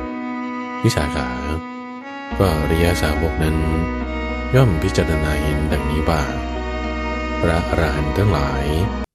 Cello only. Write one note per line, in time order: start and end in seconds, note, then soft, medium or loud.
0.00 2.02 B3 loud
2.04 3.47 C#4 loud
3.45 4.04 B3 loud
4.03 4.61 D#4 loud
4.59 5.70 C#4 loud
5.71 6.30 B3 loud
6.28 6.57 A#3 loud
6.56 7.99 D#4 loud
7.97 8.56 B3 loud
8.55 8.84 A#3 loud
8.82 9.04 G#3 loud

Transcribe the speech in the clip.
วิสาขาก็อริยสาวกนั้นย่อมพิจารณาเห็นดังนี้ว่าพระอรหันต์ทั้งหลาย